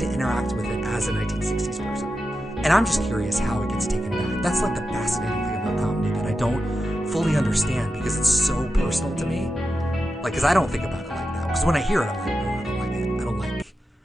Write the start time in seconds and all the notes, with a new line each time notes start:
Already playing: B1 G#3 C#4 D#4 B4
0.24 B1 C#4
0.63 F#1 F#4
1.01 G#1 B4
1.41 F#4
1.79 C#2 C#4
2.17 F#4
2.57 A#1 C#4
2.92 B1 G#3 C#4 D#4
2.97 B4
3.34 B1 C#4
3.72 F#4
4.11 B1 B4 B5
4.49 F#4 G#5
4.88 A#1 C#4 G#5
5.12 F#5
5.27 F#4 F#5
5.64 G#2 G#3 B3 F#4 D#5
5.68 G#1 A#4
6.04 G#2
6.44 G#1 B3
6.84 F#4
7.22 G#1 A#4
7.61 F#4
8.00 G#1 B3
8.39 F#4
8.75 E1 E3 G3 C#4 E4
8.81 B4
9.17 E1 E3
9.56 E1 C#4
9.93 E4
10.33 E1 B4
10.71 E4
11.10 E1 C#4 G5
11.49 E4 F#5
11.88 C#4
12.24 B1 G#3 C#4 D#4 G#4
12.29 B4
12.65 B1 F#4
13.43 D#4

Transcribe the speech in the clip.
to interact with it as a 1960s person. And I'm just curious how it gets taken back. That's like the fascinating thing about comedy that I don't fully understand because it's so personal to me. Like, because I don't think about it like that. Because when I hear it, I'm like, oh, I don't like it. I don't like,